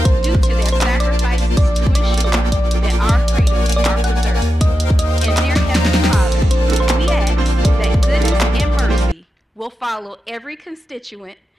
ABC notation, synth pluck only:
X:1
M:4/4
L:1/16
Q:"Swing 16ths" 1/4=158
K:Bb
V:1 name="Synth pluck"
c2 z2 c2 z c2 z d2 z4 | d2 z2 d2 z d2 z d2 z4 | d2 z2 d2 z d2 z ^f2 z4 | e2 z2 e2 z e2 z d2 z4 |
c2 z2 c2 z c2 z d2 z4 | d2 z2 d2 z d2 z d2 z4 |]